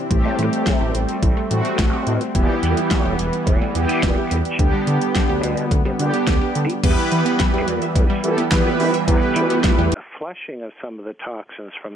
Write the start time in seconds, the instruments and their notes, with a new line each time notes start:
Already playing: analog synth pad C4
0.11 analog synth bass A1, synth pluck E3, analog synth pad G3 A3, analog polysynth A3 C4 G4, kick, closed hi-hat
0.25 synth pluck A3
0.39 analog synth bass A2, synth pluck E3, closed hi-hat
0.53 closed hi-hat
0.67 synth pluck E3, kick, snare, closed hi-hat
0.81 analog synth bass A1, synth pluck G4
0.95 analog synth bass A1, closed hi-hat
1.09 closed hi-hat
1.23 analog synth bass A1, synth pluck E3, kick, closed hi-hat
1.37 synth pluck A3
1.51 analog synth bass A2, synth pluck E3, analog polysynth A3 C4 F#4, closed hi-hat
1.65 synth pluck C4, closed hi-hat
1.79 analog synth bass A1, synth pluck E3, kick, snare, closed hi-hat
1.93 synth pluck G4
2.07 analog synth bass A2, synth pluck E3, closed hi-hat
2.21 closed hi-hat
2.35 analog synth bass E1, analog synth pad E3 G3 B3, synth pluck E3, analog polysynth B3 E4 G4, kick, closed hi-hat
2.49 synth pluck G3
2.63 analog synth bass E2, synth pluck E3, closed hi-hat
2.77 closed hi-hat
2.91 synth pluck E3, kick, snare, closed hi-hat
3.05 analog synth bass E1, synth pluck G4
3.19 analog synth bass E1, closed hi-hat
3.33 closed hi-hat
3.47 analog synth bass E1, synth pluck E3, kick, closed hi-hat
3.62 synth pluck G3
3.75 analog synth bass E2, synth pluck E3, analog polysynth B3 E4 G4, closed hi-hat
3.89 synth pluck B3, closed hi-hat
4.03 analog synth bass E1, synth pluck E3, kick, snare, closed hi-hat
4.18 synth pluck G4
4.31 analog synth bass E2, synth pluck E3, closed hi-hat
4.45 closed hi-hat
4.59 analog synth bass D2, synth pluck D3, analog synth pad D3 B3, analog polysynth B3 D4 G4, kick, closed hi-hat
4.74 synth pluck G3
4.87 analog synth bass D3, synth pluck D3, closed hi-hat
5.01 closed hi-hat
5.15 synth pluck D3, kick, snare, closed hi-hat
5.29 analog synth bass D2, synth pluck G4
5.43 analog synth bass D2, closed hi-hat
5.57 closed hi-hat
5.71 analog synth bass D2, synth pluck D3, kick, closed hi-hat
5.85 synth pluck G3
5.99 synth pluck D3, analog synth bass D3, analog polysynth B3 D4 G4, closed hi-hat
6.13 synth pluck B3, closed hi-hat
6.27 analog synth bass D2, synth pluck D3, kick, snare, closed hi-hat
6.41 synth pluck G4
6.55 synth pluck D3, analog synth bass D3, closed hi-hat
6.70 closed hi-hat
6.83 analog synth bass E2, analog synth pad E3 G3 B3, synth pluck E3, analog polysynth B3 E4 G4 B4, kick, closed hi-hat, crash
7.12 synth pluck E3, analog synth bass E3, closed hi-hat
7.26 synth pluck B3, closed hi-hat
7.39 synth pluck E3, kick, snare, closed hi-hat
7.54 analog synth bass E2, synth pluck G4
7.68 analog synth bass E2, synth pluck E3, closed hi-hat
7.82 synth pluck E5, closed hi-hat
7.96 analog synth bass E2, synth pluck E3, kick, closed hi-hat
8.10 synth pluck G3
8.24 analog synth bass E3, analog polysynth B3 E4 G4 A4, closed hi-hat
8.38 synth pluck B3, closed hi-hat
8.52 analog synth bass E2, synth pluck E3, analog polysynth B3 E4 G4 B4, kick, snare, clap, closed hi-hat
8.80 synth pluck E3, analog synth bass E3, open hi-hat
8.94 synth pluck E5, closed hi-hat
9.08 analog synth bass E2, synth pluck E3, analog synth pad A3, analog polysynth B3 E4 G4 B4, kick, closed hi-hat
9.36 analog synth bass E3, synth pluck E3, closed hi-hat
9.50 synth pluck B3, closed hi-hat
9.64 synth pluck E3, kick, snare, closed hi-hat
9.78 analog synth bass E2, synth pluck G4